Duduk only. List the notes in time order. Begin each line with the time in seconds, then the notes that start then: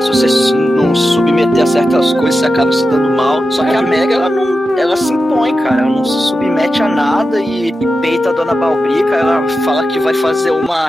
Already playing: G#4
0.15 G4
0.85 F4
2.14 C5
2.20 A#4
2.92 G#4
4.30 G4
4.68 F4
5.04 D#4
5.70 C4
6.08 D4
7.82 A#4
8.53 G#4
9.95 G4
10.63 A#4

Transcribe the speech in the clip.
se você não submeter a certas coisas, você acaba se dando mal. Só que a Meg, ela não. Ela se impõe, cara. Ela não se submete a nada e, e peita a Dona Balbrica. Ela fala que vai fazer uma